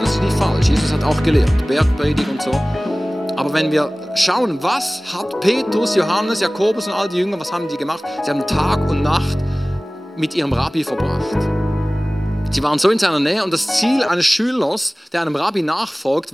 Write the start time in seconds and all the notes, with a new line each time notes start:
Already playing: E4 F#4 A4
0.02 G#1 D#3 G#3 B3 D#4 F#4, closed hi-hat
0.07 B4
0.41 closed hi-hat
0.62 kick, snare, closed hi-hat
0.76 snare, closed hi-hat
1.11 closed hi-hat
1.33 kick
1.47 kick, closed hi-hat
1.81 kick, closed hi-hat
2.04 F#1
2.18 snare, closed hi-hat
2.39 C#5 F#5
2.53 G#1 D#5 G#5, closed hi-hat
2.74 G#4 D#5
2.85 F#3 C#4 E4 E5
2.90 A4
3.58 C#5
3.79 D#5
3.93 E5
4.63 F#5
5.22 G#4 C#5
5.33 F#4 B4
5.54 E4 A4
5.66 G#3 D#4 F#4 D#5
5.71 B4
6.41 B4
6.62 C#5
6.76 D#5
7.46 B4
8.03 C#5 F#5
8.18 D#5 G#5
8.39 G#4 D#5
8.50 F#1 F#3 C#4 E4
8.55 A4
10.51 E1
10.87 G#4 C#5
10.98 F#1 F#4 B4
11.19 E4 A4
11.31 G#1 G#3 D#4 F#4
11.36 B4
13.68 C#5 F#5
13.83 D#5 G#5
14.03 G#4 D#5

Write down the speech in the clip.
Das ist nicht falsch. Jesus hat auch gelehrt, Bergpredigt und so. Aber wenn wir schauen, was hat Petrus, Johannes, Jakobus und all die Jünger, was haben die gemacht? Sie haben Tag und Nacht mit ihrem Rabbi verbracht. Sie waren so in seiner Nähe und das Ziel eines Schülers, der einem Rabbi nachfolgt,